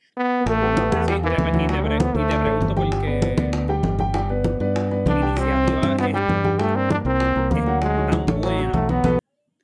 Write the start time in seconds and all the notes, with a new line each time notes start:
0.17 B3
0.46 A1 A3, high bongo, high conga
0.62 G3 G4 A4, high conga
0.77 high bongo, high conga
0.92 E2 G3 G4 A4, high bongo, high conga
1.08 G3, high bongo, high conga
1.23 E3 E4 E5, high bongo, high conga
1.38 D2, high bongo, low bongo, high conga
1.54 F#3 F#4 F#5, high bongo, high conga
1.69 F#3 F#4 F#5, high bongo
1.85 A3 A4 C5, high conga
2.00 B3, high bongo, high conga
2.15 D2 A3 A4 C5, high bongo, high conga
2.31 high bongo, high conga
2.45 A1 A3 A4 C5, high bongo, high conga
2.60 G1, high bongo, low bongo, high conga
2.76 G3 G4 G5, high bongo, high conga
2.92 high bongo, high conga
3.07 B3 B4 D5, high conga
3.22 high bongo, high conga
3.37 D2 B3 B4 D5, high bongo, high conga
3.53 high bongo, high conga
3.68 G3 G4 G5, high bongo, high conga
3.83 G1, high bongo, low bongo, high conga
3.99 G3 G4 G5, high bongo, high conga
4.14 G3 G4 G5, high bongo, high conga
4.29 B3 B4 D5, high conga
4.44 high bongo, high conga
4.60 G2 B3 B4 D5, high bongo, high conga
4.76 high bongo, high conga
4.91 B3 B4 D5, high bongo, high conga
5.06 C2 D4, high bongo, low bongo, high conga
5.22 G3 G4 G5, high bongo
5.37 C4, high bongo, high conga
5.53 C4 C5 E5, high conga
5.68 high bongo, high conga
5.82 G2 C4 C5 E5, high bongo, high conga
5.99 B3, high bongo, high conga
6.13 G3 G4 G5, high bongo, high conga
6.28 G2, high bongo, low bongo, high conga
6.44 G3 G4 G5, high bongo, high conga
6.59 G3 A3 G4 G5, high bongo, high conga
6.75 A#3 C4 A#4 D5, high conga
6.90 D4, high bongo, high conga
7.05 C2 A#3 C4 A#4 C5, high bongo, high conga
7.20 high bongo, high conga
7.36 C2 A#3 A#4 C5, high bongo, high conga
7.51 D2 A#3, high bongo, low bongo, high conga
7.66 F#3 F#4 F#5, high bongo
7.82 G#3, high bongo, high conga
7.97 F#3 F#4 C#5, high conga
8.12 high bongo, high conga
8.27 A1 A3 A4 C#5, high bongo, high conga
8.43 F#3, high bongo, high conga
8.58 F#3 F#4 F#5, high bongo, high conga
8.73 B1 A3, high bongo, low bongo, high conga
8.89 F#3 B3 F#4 F#5, high bongo, high conga
9.04 B1 F#4 A4 B4, low bongo, high conga